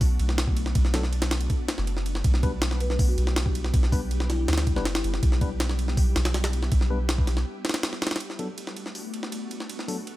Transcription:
Already playing: sub bass B1, ambient pad A3 B3 D4 F#4
0.01 kick, open hi-hat
0.19 sub bass B1, ride
0.29 snare
0.38 snare, ride
0.47 kick
0.57 ride
0.66 snare
0.75 sub bass B1, kick, ride
0.85 snare
0.94 tine electric piano F#3 B3 D4 A4, snare, ride
1.03 snare
1.13 ride
1.22 snare, ride
1.31 snare, ride
1.41 ride
1.50 kick, ride
1.69 snare, ride
1.78 sub bass F#1, snare
1.87 ride
1.97 snare
2.06 ride
2.15 snare
2.24 sub bass B1, ambient pad G3 G4, kick, ride
2.34 snare
2.43 tine electric piano G3 B3 D4 B4, kick, ride
2.62 snare, ride
2.71 snare
2.80 marimba B4, ride
2.90 marimba B4, snare
2.99 kick, open hi-hat
3.08 marimba F#4
3.18 sub bass B1, ride
3.27 snare
3.36 snare, ride
3.46 kick
3.55 ride
3.65 snare
3.74 sub bass B1, kick, ride
3.83 snare
3.92 tine electric piano G3 B3 D4 B4, kick, open hi-hat
4.11 ride
4.20 snare
4.30 marimba E4, snare, ride
4.39 marimba E4
4.48 sub bass D2, snare, ride
4.53 snare, ride
4.58 snare, ride
4.67 kick, ride
4.76 sub bass F#1, tine electric piano G3 B3 D4 B4, snare
4.85 snare, ride
4.95 marimba E4, snare, ride
5.04 sub bass F#1, ride
5.14 snare
5.23 sub bass B1, ambient pad E4, kick, ride
5.32 snare
5.41 tine electric piano G3 B3 D4 B4, kick, ride
5.60 snare, ride
5.69 snare
5.79 ride
5.88 snare
5.97 kick, open hi-hat
6.16 sub bass B1, snare, ride
6.25 snare, ride
6.34 snare, ride
6.44 snare, ride
6.53 ride
6.63 snare
6.72 sub bass B1, kick, ride
6.81 snare
6.90 tine electric piano G3 B3 D4 B4
7.09 snare, ride
7.18 kick
7.27 snare, ride
7.37 snare
7.65 snare, ride
7.69 snare, ride
7.74 snare, ride
7.83 snare, ride
7.93 snare
8.02 snare, ride
8.07 snare, ride
8.11 snare, ride
8.16 snare, ride
8.20 ambient pad A3 B3 D4 F#4, ride
8.30 snare
8.39 tine electric piano F#3 B3 D4 A4, ride
8.58 ride
8.67 snare
8.77 ride
8.86 snare
8.95 open hi-hat
9.14 ride
9.23 snare
9.32 ride
9.51 ride
9.60 snare
9.70 ride
9.79 snare
9.88 tine electric piano F#3 B3 D4 A4, open hi-hat
10.07 ride

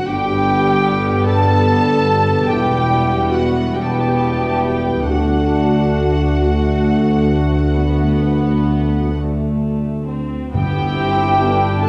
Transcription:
0.06 tuba G1, double bass section G1, cello section G2, trombone section D3 G3, viola section G3 B3, french horn section B3 D4, violin section G4 G5, clarinet G4, flute G5
1.25 violin section A4 A5, clarinet A4, flute A5
2.46 tuba E1, double bass section E1, cello section E2, trombone section B2 G3, viola section G3 B3, french horn section B3 E4, violin section G4 G5, clarinet G4, flute G5
3.30 violin section F#4 F#5, clarinet F#4, flute F#5
3.73 trombone section B2 G3, viola section G3 B3, french horn section B3 E4, violin section G4 G5, clarinet G4, flute G5
3.84 violin section A5
3.93 violin section G5
4.00 violin section A5
4.09 violin section G5
4.16 violin section A5
4.25 violin section G5
4.33 violin section A5
4.42 violin section G5
4.48 violin section A5
4.57 violin section G5
5.06 tuba D2, double bass section D2, cello section D2, trombone section D3 A3, french horn section A3 D4, viola section A3 D4, violin section F#4 F#5, clarinet F#4, flute F#5
6.42 viola section A3
7.76 viola section B3
9.16 viola section A3
10.08 viola section C4
10.53 tuba G1, double bass section G1, cello section G2, timpani G2, viola section B3 E4, clarinet G4, violin section G4 G5, flute G5
10.97 viola section C4
11.39 trombone section D3 G3, french horn section B3 D4, viola section D4
11.82 viola section D4, violin section A4 A5, clarinet A4, flute A5

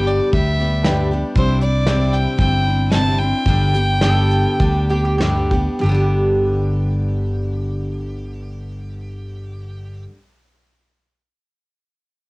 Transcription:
Already playing: fingered electric bass G1, steel-string acoustic guitar G2 D3 G3 B3 D4 G4, grand piano B4 D5 G5
0.07 fiddle D5, closed hi-hat
0.33 fingered electric bass D2, steel-string acoustic guitar G3 B3 D4 G4, fiddle E5, kick, closed hi-hat
0.60 steel-string acoustic guitar G3 B3 D4 G4
0.83 steel-string acoustic guitar G2 D3 G3 B3, grand piano B4 D5 G5, snare, closed hi-hat
0.87 steel-string acoustic guitar D4 G4
1.11 steel-string acoustic guitar G3 B3 D4 G4
1.35 fingered electric bass C2, steel-string acoustic guitar C3 G3 C4 D4 E4, fiddle C5, kick, closed hi-hat
1.61 steel-string acoustic guitar D4 E4, fiddle D5, closed hi-hat
1.65 steel-string acoustic guitar C4
1.86 steel-string acoustic guitar C3 G3 C4 D4 E4, snare, closed hi-hat
2.13 fiddle G5, closed hi-hat
2.39 fingered electric bass G1, steel-string acoustic guitar G3 C4 D4 E4, fiddle G5, kick, closed hi-hat
2.66 steel-string acoustic guitar C4 D4 E4
2.92 steel-string acoustic guitar C3 G3 C4 D4 E4, fiddle A5, snare, closed hi-hat
3.18 steel-string acoustic guitar D4 E4, fiddle G5
3.23 steel-string acoustic guitar C4
3.46 fingered electric bass G1, steel-string acoustic guitar G2 D3 G3 B3 D4 G4, kick, closed hi-hat
3.74 steel-string acoustic guitar G3 B3 D4 G4, closed hi-hat
4.01 steel-string acoustic guitar G2 D3 G3 B3 D4 G4, resonator guitar played with a steel bar A4, snare, closed hi-hat
4.31 closed hi-hat
4.60 fingered electric bass D2, steel-string acoustic guitar G3 B3 D4 G4, kick, closed hi-hat
4.89 steel-string acoustic guitar G3 B3 D4 G4, resonator guitar played with a steel bar G4
5.05 resonator guitar played with a steel bar G4
5.18 steel-string acoustic guitar G2 D3 G3, resonator guitar played with a steel bar G4, snare, closed hi-hat
5.22 steel-string acoustic guitar B3 D4 G4
5.51 steel-string acoustic guitar G3 B3 D4 G4, kick
5.79 steel-string acoustic guitar G2, resonator guitar played with a steel bar G4
5.83 fingered electric bass G1, steel-string acoustic guitar D3 G3
5.89 steel-string acoustic guitar B3 D4
5.94 steel-string acoustic guitar G4

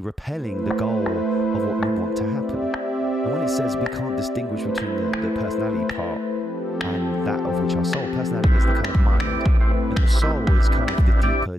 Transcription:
0.30 analog synth pad A3 E4 B4 C5
0.71 finger snap
1.06 finger snap
1.83 finger snap
2.33 analog synth pad C4 G4 D5 E5
2.74 finger snap
3.86 finger snap
4.37 analog synth pad A3 E4 B4 C5
4.78 finger snap
5.13 finger snap
5.89 finger snap
6.41 analog synth pad F3 C4 G4 A4
6.81 finger snap
7.93 finger snap
8.44 analog synth pad A3 C4 E4 B4, tonewheel organ C4 E4 G4 B4, kick
8.84 tonewheel organ C4 E4 G4 B4, finger snap
8.95 kick
9.20 tonewheel organ C4 E4 G4 D5, finger snap
9.46 kick
9.60 tonewheel organ C4 E4 G4 C5
9.96 tonewheel organ C4 E4 G4 B4, finger snap, kick
10.22 tonewheel organ C4 E4 G4 B4
10.47 analog synth pad C4 G4 D5 E5, tonewheel organ D4 E4 G4 B4, kick
10.87 tonewheel organ D4 E4 G4 B4, finger snap
10.98 kick
11.23 tonewheel organ D4 E4 G4 D5

